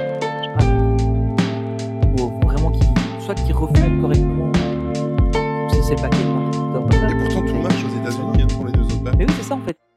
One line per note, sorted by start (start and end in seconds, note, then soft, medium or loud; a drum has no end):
0.00 0.53 D3 medium
0.00 0.55 A3 medium
0.00 0.57 C4 medium
0.00 0.59 F4 medium
0.00 3.71 A4 medium
0.00 0.18 C5 loud
0.00 0.56 D5 medium
0.00 0.56 F5 medium
0.00 3.71 A5 medium
0.21 0.62 A4 medium
0.21 closed hi-hat medium
0.55 3.69 A2 medium
0.59 1.25 A1 loud
0.59 3.71 A3 medium
0.59 1.35 G4 medium
0.59 3.72 E5 medium
0.59 3.72 G5 medium
0.59 kick loud
0.59 closed hi-hat medium
0.63 3.73 C4 medium
0.67 3.75 G4 medium
0.99 closed hi-hat medium
1.38 snare loud
1.38 closed hi-hat medium
1.79 closed hi-hat medium
2.03 2.15 G1 medium
2.03 kick medium
2.18 closed hi-hat medium
2.42 kick medium
2.57 2.90 A1 medium
2.57 closed hi-hat medium
2.81 kick medium
2.81 closed hi-hat medium
2.96 snare loud
2.96 closed hi-hat medium
3.36 3.57 B1 medium
3.36 closed hi-hat medium
3.70 6.06 D3 medium
3.74 4.40 D2 loud
3.74 6.08 A3 medium
3.74 5.39 F4 medium
3.74 9.69 A4 medium
3.74 6.88 D5 medium
3.74 6.88 F5 medium
3.74 9.69 C6 medium
3.74 kick loud
3.74 closed hi-hat medium
3.78 6.10 C4 medium
3.83 6.12 F4 medium
4.14 kick medium
4.14 closed hi-hat medium
4.54 4.87 D2 medium
4.54 snare loud
4.54 closed hi-hat medium
4.95 closed hi-hat medium
5.18 kick loud
5.33 6.48 A4 loud
5.33 closed hi-hat medium
5.73 6.05 B1 medium
5.73 kick medium
5.73 closed hi-hat medium
5.97 closed hi-hat medium
6.12 6.91 D3 medium
6.12 6.87 A3 soft
6.12 snare loud
6.12 closed hi-hat medium
6.16 6.91 C4 soft
6.16 6.94 F4 medium
6.53 closed hi-hat medium
6.84 9.69 A2 medium
6.88 7.56 A1 loud
6.88 9.69 A3 medium
6.88 9.69 E5 medium
6.88 9.69 G5 medium
6.88 kick loud
6.88 closed hi-hat loud
6.92 9.69 C4 medium
6.92 8.46 A4 loud
6.96 9.69 G4 medium
7.30 closed hi-hat medium
7.70 snare loud
7.70 closed hi-hat medium
8.11 closed hi-hat medium
8.34 8.47 G1 loud
8.34 kick medium
8.49 closed hi-hat medium
8.74 kick medium
8.89 9.21 A1 medium
8.89 closed hi-hat medium
9.13 kick medium
9.28 snare loud
9.28 closed hi-hat medium